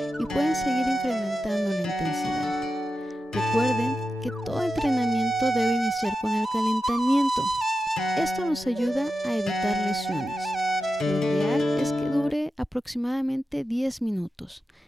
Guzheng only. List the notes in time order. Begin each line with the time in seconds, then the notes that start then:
Already playing: D3 A3 D4 E4 A4
0.30 F#3
1.84 F#3
2.05 D4
2.25 F#4
2.43 A4
2.62 D5
3.33 A2
7.96 F#3
9.46 F#3
11.00 D3
11.22 A3
11.40 D4
11.60 E4
11.79 A4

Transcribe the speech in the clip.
y pueden seguir incrementando la intensidad. Recuerden que todo entrenamiento debe iniciar con el calentamiento. Esto nos ayuda a evitar lesiones. Lo ideal es que dure aproximadamente 10 minutos.